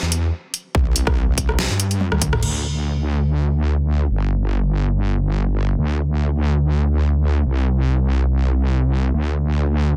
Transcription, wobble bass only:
0.02 0.31 E2 loud
0.75 1.05 C2 loud
1.07 1.26 C2 medium
1.28 1.57 C2 loud
1.59 1.68 C2 loud
1.70 2.10 G2 loud
2.12 2.41 D2 loud
2.43 4.08 D2 medium
4.10 5.76 G1 medium
5.78 7.44 D2 medium
7.46 9.12 C2 medium
9.14 9.97 D2 medium

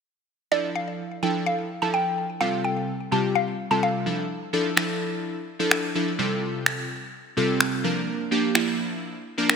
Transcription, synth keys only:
0.51 1.02 F3 medium
0.51 1.02 D4 medium
0.51 1.02 E4 medium
0.51 1.02 A4 medium
1.22 1.64 F3 medium
1.22 1.65 D4 medium
1.22 1.65 E4 medium
1.22 1.65 A4 medium
1.82 2.24 F3 medium
1.82 2.24 D4 medium
1.82 2.24 E4 medium
1.82 2.24 A4 medium
2.41 2.91 C3 medium
2.41 2.91 G3 medium
2.41 2.91 C4 medium
2.41 2.91 F4 medium
2.41 2.91 A4 medium
3.11 3.53 C3 medium
3.11 3.54 G3 medium
3.11 3.54 C4 medium
3.11 3.54 F4 medium
3.11 3.54 G4 medium
3.71 4.06 C3 medium
3.71 4.06 G3 medium
3.71 4.06 C4 medium
3.71 4.06 F4 medium
3.71 4.05 A4 medium
4.06 4.25 F3 medium
4.06 4.25 D4 medium
4.06 4.25 E4 medium
4.06 4.25 A4 medium
4.53 4.70 F3 medium
4.53 4.70 D4 medium
4.53 4.70 E4 medium
4.53 4.70 A4 loud
4.76 5.35 F3 medium
4.76 5.35 D4 medium
4.76 5.35 E4 medium
4.76 5.36 A4 loud
5.59 5.85 F3 medium
5.59 5.85 D4 medium
5.59 5.85 E4 medium
5.59 5.85 A4 loud
5.95 6.12 F3 medium
5.95 6.12 D4 medium
5.95 6.12 E4 medium
5.95 6.12 A4 medium
6.18 6.86 C3 medium
6.18 6.86 G3 medium
6.18 6.86 C4 medium
6.18 6.86 F4 medium
6.18 6.86 A4 loud
7.37 7.84 C3 medium
7.37 7.84 G3 medium
7.37 7.84 C4 medium
7.37 7.84 F4 medium
7.37 7.84 A4 loud
7.84 8.22 F3 medium
7.84 8.22 A#3 medium
7.84 8.22 D4 medium
7.84 8.22 A#4 medium
8.31 8.48 F3 medium
8.31 8.48 A#3 medium
8.31 8.48 D4 medium
8.31 8.48 G4 loud
8.54 9.13 F3 medium
8.54 9.14 A#3 medium
8.54 9.14 D4 medium
8.54 9.14 E4 loud
9.38 9.55 F3 medium
9.38 9.55 A#3 medium
9.38 9.55 D4 medium
9.38 9.55 A#4 loud

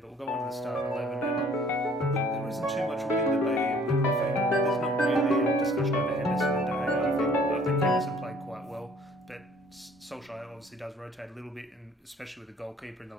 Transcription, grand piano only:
0.75 0.95 C#5 medium
1.22 1.43 D4 medium
1.38 1.58 C#4 soft
1.85 2.05 A4 medium
2.63 2.84 C#5 medium
3.10 3.31 E4 medium
3.26 3.47 C#4 medium
3.73 3.94 G4 medium
4.04 4.25 D5 medium
4.20 4.41 C#5 medium
4.51 4.72 D5 medium
4.99 5.19 D4 medium
5.15 5.35 C#4 medium
5.46 5.67 C#5 medium
5.62 5.82 B4 medium
5.93 6.14 D5 medium
6.09 6.29 C#5 medium
6.40 6.61 D5 medium
6.87 7.08 D4 medium
7.03 7.24 C#4 medium
7.34 7.55 C#5 medium
7.50 7.71 A4 medium
7.82 7.96 F#4 medium

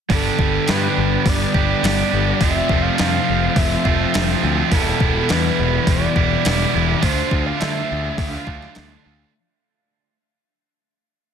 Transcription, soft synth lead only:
0.14 0.72 A4 medium
0.70 1.30 B4 medium
1.29 1.85 D5 medium
1.87 2.41 D5 loud
2.39 2.84 E5 loud
2.82 2.98 F5 loud
2.99 3.59 F5 loud
3.58 4.15 E5 medium
4.74 5.32 A4 medium
5.30 5.90 B4 loud
5.89 6.46 D5 medium
6.47 7.05 D5 loud
7.04 7.48 C5 loud
7.46 7.62 F5 loud
7.60 8.18 E5 loud
8.20 8.73 F5 medium

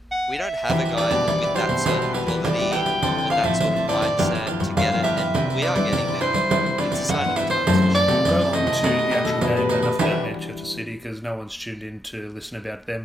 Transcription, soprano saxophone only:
0.11 0.32 F#5 medium
0.36 0.42 F#5 medium
0.40 0.96 E5 medium
0.97 1.57 D5 medium
1.56 2.15 C5 medium
2.14 2.46 B4 medium
2.45 2.74 D5 medium
2.72 3.31 G5 loud
3.31 3.47 F5 medium
3.46 3.88 E5 medium
3.89 4.43 D5 medium
4.78 5.03 F5 medium
5.04 5.64 E5 medium
5.63 6.21 D5 medium
6.22 6.81 C5 medium
6.80 7.12 D5 medium
7.10 7.39 F#5 medium
7.37 7.50 E5 medium
7.51 7.92 C5 medium
7.95 8.57 D5 medium
8.55 9.71 D#5 medium
10.00 10.27 E5 medium

